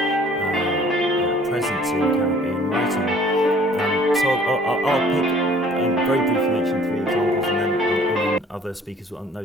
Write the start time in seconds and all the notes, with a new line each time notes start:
Already playing: D2 D3 D4 G4
0.54 D2 F4
0.90 F4
1.63 D3 D4
2.01 C4
2.72 G2 D3 B3 D4 F4
3.08 A4
3.45 D4
3.79 D3 A4
4.15 G4
4.87 F2 F3 A3 C4 F4
5.23 F4
5.63 C4
5.97 F3 D4
6.35 C4
7.06 D2 F4
7.43 F4
7.80 A4
8.15 D3 C5